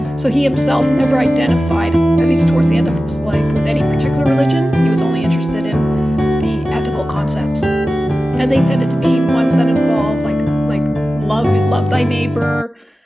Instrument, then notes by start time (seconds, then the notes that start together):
steel-string acoustic guitar
Already playing: D3
0.05 D2
0.30 F#4
0.54 D3 D4
0.81 C4
1.01 D3 D4
1.25 D4
1.47 E2 E4
1.71 E4
1.93 E3 E4
2.18 D4
2.39 E3 C4
2.64 G3
2.87 D2
3.10 D4
3.33 D3 E4
3.56 D4
3.79 A2 F#4
4.03 B2
4.26 C3 G4
4.51 C4
4.73 E3 G4
4.98 F#4
5.24 E3 E4
5.49 C4
5.72 D2 D3 A3 F#4
5.97 F#4
6.18 D3 F#4
6.42 E4
6.65 D3 F#4
6.92 A3
7.16 D2
7.41 D4
7.63 D3 G4
7.87 F#4
8.09 D3 G4
8.33 B3
8.55 C3 E3 G3 C4 E4
9.03 E3 E4
9.28 C4
9.50 E3 C4
9.76 D4
9.97 D2
10.24 A3
10.46 D3 A3
10.95 D3 A3
11.21 F#4
11.44 G2 F#4
11.94 D3 E4
12.41 D3 D4